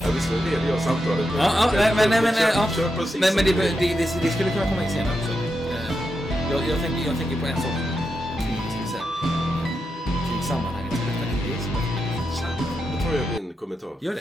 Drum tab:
CC |xxxxxxxx|xxxxxxxx|xxxxxxxx|xxxxxxxx|
SD |--o---o-|--o---o-|--o---o-|--o---o-|
BD |o---o---|o--oo--o|o---o---|o--oo--o|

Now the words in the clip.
Ja, visserligen leder jag samtalet men... Ja, ja, men, men, men, kör, ja. kör precis men, men det, det, det, det skulle kunna komma in senare också. Eh, jag, jag, tänker, jag tänker på en sak kring, vad ska vi säga, eh, kring sammanhanget som detta är som jag tycker är lite intressant. Då tar jag min kommentar Gör det.